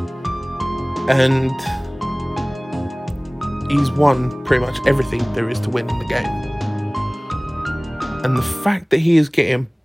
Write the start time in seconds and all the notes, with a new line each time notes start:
Already playing: C3 F3 G#3 C4 F4 G#4
0.08 closed hi-hat
0.25 F1 F3 D6, kick, closed hi-hat
0.43 closed hi-hat
0.60 F1 G#3 C6, closed hi-hat
0.78 F1, closed hi-hat
0.96 F2, snare, closed hi-hat
1.14 closed hi-hat
1.31 F1 C4 A#5, open hi-hat
1.49 closed hi-hat
1.66 F1 F3 D#4 G#5, kick, closed hi-hat
1.84 closed hi-hat
2.01 F1 G#3 C6, closed hi-hat
2.19 closed hi-hat
2.36 F1 G#5, snare, closed hi-hat
2.55 closed hi-hat
2.72 F2 C4, mid tom, open hi-hat
2.90 closed hi-hat
3.08 F1 F3, kick, closed hi-hat
3.25 closed hi-hat
3.41 F1 G#3 D#6, closed hi-hat
3.61 F1, closed hi-hat
3.77 F2 D6, snare, closed hi-hat
3.96 closed hi-hat
4.13 F1 C4, open hi-hat
4.31 closed hi-hat
4.48 G#1 C3 D#3 G3 C6, kick, closed hi-hat
4.66 closed hi-hat
4.84 G#1 G3, closed hi-hat
5.02 closed hi-hat
5.19 G#1, snare, closed hi-hat
5.37 closed hi-hat
5.55 G#2 G#3, open hi-hat
5.72 closed hi-hat
5.89 G#1 D#3 A#5, kick, closed hi-hat
6.08 closed hi-hat
6.24 G#1 G3 G#5, closed hi-hat
6.43 G#1, closed hi-hat
6.61 G#2, snare, closed hi-hat
6.78 closed hi-hat
6.94 G#1 G#3 C6, open hi-hat
7.14 closed hi-hat
7.30 D#1 D3 D#3 G3 A#3 D4 G4 D#6, kick, closed hi-hat
7.49 closed hi-hat
7.65 D#1 D#3 F6, closed hi-hat
7.84 closed hi-hat
8.00 D#1 D#6, snare, closed hi-hat
8.20 closed hi-hat
8.36 D#2 G3 D6, mid tom, open hi-hat
8.55 closed hi-hat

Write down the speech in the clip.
And he's won pretty much everything there is to win in the game. And the fact that he is getting